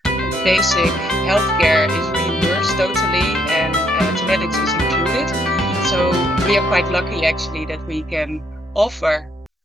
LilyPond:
<<
  \new Staff \with { instrumentName = "Clean electric guitar" } { \time 6/8 \key c \major \tempo 4. = 76 b'16 c''16 b'8 e''16 d''16 c''16 b'16 c''8 g'16 a'16 | b'16 e''16 c''8 b'16 g'16 b'16 g'16 c''16 b'16 a'8 | b'16 c''16 b'8 e''16 d''16 c''16 b'16 c''8 g'16 a'16 | b'16 e''16 c''8 b'16 g'16 b'16 g'16 c''16 b'16 a'8 |
<e'' g'' c'''>2.~ | <e'' g'' c'''>2. | }
  \new Staff \with { instrumentName = "Clean electric guitar" } { \clef bass \time 6/8 \key c \major << { r8 e'4 g'4 a'8 | r8 e'4 g'4 a'8~ | a'8 c'2~ c'8 | <g e' g' b'>8 e'4 g'4 a'8 |
<g e' g'>2.~ | <g e' g'>2. | } \\ { c4 g4 c4 | c4 g4 c4 | d4 a8 fis8 e8 d8 | c4 g4 c4 |
c2.~ | c2. | } >> }
  \new Staff \with { instrumentName = "Fingered electric bass" } { \clef bass \time 6/8 \key c \major c,8 r16 b,,16 c,8 e,16 r16 c,4 | g,8. c,16 e,8 g,8 c,16 r16 c,8 | d,8 r16 c,16 d,8 fis,16 r16 d,4 | c,8. c,16 e,8 g,8 c,16 r16 c8 |
c,2.~ | c,2. | }
  \new DrumStaff \with { instrumentName = "Drums" } \drummode { \time 6/8 <hh bd>8 hh8 hh8 <hh bd sn>8 hh8 hh8 | <hh bd>8 hh8 hh8 <hh bd sn>8 hh8 hh8 | <hh bd>8 hh8 hh8 <hh bd sn>8 hh8 hh8 | <hh bd>8 hh8 hh8 <bd tommh>16 sn8 toml16 sn16 bd16 |
<cymc bd sn>4. r4. | r4. r4. | }
>>